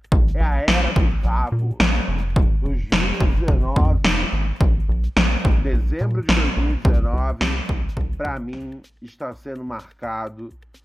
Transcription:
0.12 A#1, kick
0.40 A#1
0.68 A#1, snare
0.96 A#1, kick
1.24 A#1
1.52 A#2
1.80 A#1, snare
2.08 F1
2.36 kick
2.64 F1
2.92 F1, snare
3.20 F1, kick
3.48 F1, kick
3.76 F2, kick
4.04 F1, snare
4.33 G#1
4.61 A#1, kick
4.89 A#1
5.17 A#1, snare
5.45 A#1, kick
5.73 A#1
6.01 A#2
6.29 A#1, snare
6.57 A#1
6.85 C2, kick
7.13 C2
7.41 C2, snare
7.69 C2, kick
7.97 C2, kick
8.25 C3, kick
8.53 C2, snare
8.81 A#1

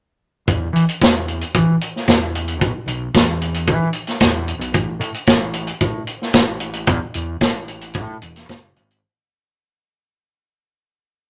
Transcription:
0.47 E2, kick, closed hi-hat
0.73 E3, closed hi-hat
0.89 closed hi-hat
1.02 E2, kick, snare, closed hi-hat
1.28 closed hi-hat
1.41 closed hi-hat
1.55 E3, kick, closed hi-hat
1.81 closed hi-hat
1.96 snare
2.07 E2, kick, snare, closed hi-hat
2.35 closed hi-hat
2.48 closed hi-hat
2.61 B1, kick, closed hi-hat
2.86 B1, closed hi-hat
3.14 E2, kick, snare, closed hi-hat
3.42 closed hi-hat
3.54 closed hi-hat
3.67 E3, kick, closed hi-hat
3.93 closed hi-hat
4.07 snare, closed hi-hat
4.20 E2, kick, snare, closed hi-hat
4.48 closed hi-hat
4.59 B1, closed hi-hat
4.74 A1, kick, closed hi-hat
4.99 A2, closed hi-hat
5.14 closed hi-hat
5.27 A1, kick, snare, closed hi-hat
5.54 closed hi-hat
5.67 closed hi-hat
5.81 A2, kick, closed hi-hat
6.07 closed hi-hat
6.22 snare
6.33 A1, kick, snare, closed hi-hat
6.60 closed hi-hat
6.73 closed hi-hat
6.87 E2, kick, closed hi-hat
7.14 E2, closed hi-hat
7.41 A1, kick, snare, closed hi-hat
7.68 closed hi-hat
7.81 closed hi-hat
7.94 A2, kick, closed hi-hat
8.21 E1, closed hi-hat
8.36 snare, closed hi-hat
8.49 F#1, kick, snare, closed hi-hat
8.76 G#1, closed hi-hat
8.91 closed hi-hat

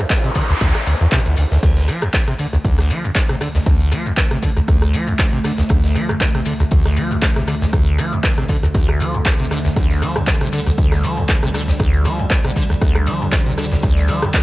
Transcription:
Already playing: noise sweep
0.10 kick, snare, clap, closed hi-hat, maracas
0.24 C3, closed hi-hat
0.35 D3, kick, closed hi-hat, open hi-hat, maracas
0.50 D2, closed hi-hat, maracas
0.61 D2, kick, cross-stick, closed hi-hat, maracas
0.75 cross-stick, closed hi-hat
0.86 D2, closed hi-hat, open hi-hat, maracas
1.00 E2, closed hi-hat, maracas
1.12 C3, kick, snare, clap, closed hi-hat, maracas
1.26 D2, closed hi-hat
1.37 D2, snare, closed hi-hat, open hi-hat, maracas
1.51 D2, snare, maracas
1.63 D2 D3 A3, kick, cross-stick, closed hi-hat, crash, maracas
1.77 snare, closed hi-hat
1.88 F3, cross-stick, closed hi-hat, open hi-hat, maracas
2.02 E2, cross-stick, closed hi-hat, maracas
2.14 kick, snare, clap, closed hi-hat, maracas
2.28 C3, cross-stick, closed hi-hat
2.39 D3, closed hi-hat, open hi-hat, maracas
2.53 D2, cross-stick, maracas
2.65 D2, kick, closed hi-hat, maracas
2.79 cross-stick, snare, closed hi-hat
2.90 F3, closed hi-hat, open hi-hat, maracas
3.04 E2, maracas
3.15 kick, cross-stick, snare, clap, closed hi-hat, maracas
3.29 C3, cross-stick, closed hi-hat
3.41 D3, cross-stick, closed hi-hat, open hi-hat, maracas
3.55 D2, snare, maracas
3.66 D2, kick, cross-stick, closed hi-hat, maracas
3.80 closed hi-hat
3.92 F3, cross-stick, closed hi-hat, open hi-hat, maracas
4.06 E2, closed hi-hat, maracas
4.17 kick, snare, clap, closed hi-hat, maracas
4.31 C3, cross-stick, closed hi-hat
4.42 D3, kick, closed hi-hat, open hi-hat, maracas
4.57 D2, cross-stick, maracas
4.68 D2, kick, cross-stick, closed hi-hat, maracas
4.82 cross-stick, closed hi-hat
4.93 F3, closed hi-hat, open hi-hat, maracas
5.07 E2, maracas
5.19 kick, cross-stick, snare, clap, closed hi-hat, maracas
5.33 C3, closed hi-hat
5.44 D3, cross-stick, snare, closed hi-hat, open hi-hat, maracas
5.57 D2, snare, maracas
5.69 D2, kick, cross-stick, closed hi-hat, maracas
5.84 snare, closed hi-hat
5.95 F3, cross-stick, closed hi-hat, open hi-hat, maracas
6.09 E2, cross-stick, closed hi-hat, maracas
6.20 kick, snare, clap, closed hi-hat, maracas
6.34 C3, cross-stick, closed hi-hat
6.45 D3, closed hi-hat, open hi-hat, maracas
6.60 D2, cross-stick, maracas
6.71 D2, kick, closed hi-hat, maracas
6.85 cross-stick, snare, closed hi-hat
6.96 F3, closed hi-hat, open hi-hat, maracas
7.11 E2, maracas
7.22 kick, cross-stick, snare, clap, closed hi-hat, maracas
7.36 C3, cross-stick, closed hi-hat
7.47 D3, cross-stick, closed hi-hat, open hi-hat, maracas
7.62 D2, snare, maracas
7.73 D2, kick, cross-stick, closed hi-hat, maracas
7.87 closed hi-hat
7.98 F3, cross-stick, closed hi-hat, open hi-hat, maracas
8.12 E2, closed hi-hat, maracas
8.24 kick, snare, clap, closed hi-hat, maracas
8.38 C3, cross-stick, closed hi-hat
8.48 D3, kick, closed hi-hat, open hi-hat, maracas
8.63 D2, cross-stick, closed hi-hat, maracas
8.74 D2, kick, cross-stick, closed hi-hat, maracas
8.89 cross-stick, closed hi-hat
9.00 F3, closed hi-hat, open hi-hat, maracas
9.14 E2, closed hi-hat, maracas
9.25 kick, cross-stick, snare, clap, closed hi-hat, maracas
9.39 C3, closed hi-hat
9.51 D3, cross-stick, snare, closed hi-hat, open hi-hat, maracas
9.65 D2, snare, closed hi-hat, maracas
9.76 D2 G3, kick, cross-stick, closed hi-hat, ride, maracas
9.90 snare, closed hi-hat
10.02 F3, cross-stick, closed hi-hat, open hi-hat, ride, maracas
10.16 E2, cross-stick, closed hi-hat, maracas
10.27 kick, snare, clap, closed hi-hat, ride, maracas
10.41 C3, cross-stick, closed hi-hat
10.52 D3, closed hi-hat, open hi-hat, ride, maracas
10.67 D2, cross-stick, maracas
10.78 D2, kick, closed hi-hat, ride, maracas
10.92 cross-stick, snare, closed hi-hat
11.04 F3, closed hi-hat, open hi-hat, ride, maracas
11.17 E2, maracas
11.29 kick, cross-stick, snare, clap, closed hi-hat, ride, maracas
11.43 C3, cross-stick, closed hi-hat
11.54 D3, cross-stick, closed hi-hat, open hi-hat, ride, maracas
11.68 D2, snare, maracas
11.80 D2, kick, cross-stick, closed hi-hat, ride, maracas
11.94 closed hi-hat
12.04 F3, cross-stick, closed hi-hat, open hi-hat, ride, maracas
12.19 E2, closed hi-hat, maracas
12.30 kick, snare, clap, closed hi-hat, ride, maracas
12.45 C3, cross-stick, closed hi-hat
12.56 D3, kick, closed hi-hat, open hi-hat, ride, maracas
12.70 D2, cross-stick, maracas
12.81 D2, kick, cross-stick, closed hi-hat, ride, maracas
12.95 cross-stick, closed hi-hat
13.06 F3, closed hi-hat, open hi-hat, ride, maracas
13.21 E2, maracas
13.32 kick, cross-stick, snare, clap, closed hi-hat, ride, maracas
13.46 C3, closed hi-hat
13.58 D3, cross-stick, snare, closed hi-hat, open hi-hat, ride, maracas
13.71 D2, snare, maracas
13.83 D2, kick, cross-stick, closed hi-hat, ride, maracas
13.97 snare, closed hi-hat
14.08 F3, cross-stick, closed hi-hat, open hi-hat, ride, maracas
14.22 E2, cross-stick, closed hi-hat, maracas
14.34 kick, snare, clap, closed hi-hat, ride, maracas

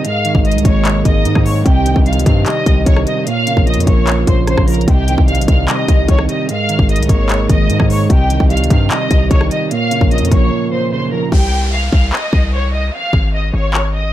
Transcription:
Already playing: D#5
0.05 G#2 G#3 G#4 A#4 F5 F6, closed hi-hat
0.25 D#3, closed hi-hat
0.35 G#1, kick
0.45 G#3 D#5 D#6, closed hi-hat
0.52 C2, closed hi-hat
0.58 closed hi-hat
0.64 G#1 A#3 C#5 C#6, kick, closed hi-hat
0.85 clap, closed hi-hat
1.05 G#1 G#2 D#5 D#6, kick, closed hi-hat
1.25 G#2 D#3, closed hi-hat
1.35 G#2, kick, cross-stick
1.45 G#3 C#5 C#6, open hi-hat
1.65 C2 C3 C4 G4 D#5 G5, kick, closed hi-hat
1.86 D#3, closed hi-hat
1.96 C2, kick
2.05 G3 F5 F6, closed hi-hat
2.13 C#2, closed hi-hat
2.19 closed hi-hat
2.26 G2 C4 F5 F6, kick, closed hi-hat
2.46 D#5 D#6, clap, closed hi-hat
2.66 C2 C3, kick, closed hi-hat
2.86 C2 D#3 C#5 C#6, kick, closed hi-hat
2.96 cross-stick
3.06 G3 D#5 D#6, closed hi-hat
3.27 A#2 A#3 F4 A#4 C#5 F5 F6, closed hi-hat
3.47 C#3, closed hi-hat
3.57 A#1, kick
3.67 F3 D#5 D#6, closed hi-hat
3.74 F2, closed hi-hat
3.80 closed hi-hat
3.87 A#1 A#3 C#5 C#6, kick, closed hi-hat
4.07 clap, closed hi-hat
4.27 A#1 A#2 C5 C6, kick, closed hi-hat
4.47 C#3 C5 C6, cross-stick, closed hi-hat
4.58 A#1, kick, cross-stick
4.67 F3 A#4 A#5, closed hi-hat, open hi-hat
4.74 closed hi-hat
4.81 closed hi-hat
4.88 C2 C3 C4 G4 D#5 G5, kick, closed hi-hat
5.08 D#3, closed hi-hat
5.18 C2, kick
5.28 G3 F5 F6, closed hi-hat
5.35 A#1, closed hi-hat
5.41 closed hi-hat
5.48 C2 C4 F5 F6, kick, closed hi-hat
5.68 D#5 D#6, clap, closed hi-hat
5.88 C2 C3, kick, closed hi-hat
6.08 C2 D#3 C#5 C#6, kick, closed hi-hat
6.19 cross-stick
6.29 G3 D#5 D#6, closed hi-hat
6.49 G#2 G#3 G#4 A#4 D#5 F5 F6, closed hi-hat
6.69 D#3, closed hi-hat
6.79 G#1, kick
6.89 G#3 D#5 D#6, closed hi-hat
6.96 C2, closed hi-hat
7.03 closed hi-hat
7.09 G#1 A#3 C#5 C#6, kick, closed hi-hat
7.29 clap, closed hi-hat
7.49 G#1 G#2 D#5 D#6, kick, closed hi-hat
7.70 G#2 D#3, closed hi-hat
7.80 G#2, kick, cross-stick
7.89 G#3 C#5 C#6, open hi-hat
8.10 C2 C3 C4 G4 G5, kick, closed hi-hat
8.30 D#3, closed hi-hat
8.40 C2, kick
8.49 G3 F5 F6, closed hi-hat
8.57 C#2, closed hi-hat
8.64 closed hi-hat
8.70 G2 C4 F5 F6, kick, closed hi-hat
8.90 D#5 D#6, clap, closed hi-hat
9.11 C2 C3, kick, closed hi-hat
9.30 C2 D#3 C#5 C#6, kick, closed hi-hat
9.41 cross-stick
9.51 G3 D#5 D#6, closed hi-hat
9.71 A#2 A#3 F4 A#4 C#5 F5 F6, closed hi-hat
9.91 C#3, closed hi-hat
10.01 A#1, kick
10.11 F3 D#5 D#6, closed hi-hat
10.18 F2, closed hi-hat
10.25 closed hi-hat
10.31 A#1 A#3 C#5 C#6, kick, closed hi-hat
10.71 A#2 C5 C6
10.91 C#3 C5 C6
11.12 F3 A#4 A#5
11.32 C2 G4 G5, kick, downlifter
11.72 F5 F6
11.93 C2 F5 F6, kick
12.13 D#5 D#6, clap
12.33 C2, kick
12.53 C#5 C#6
12.73 D#5 D#6
12.94 F5 F6
13.13 G#1, kick
13.34 D#5 D#6
13.53 G#1 C#5 C#6
13.74 clap
13.94 D#5 D#6

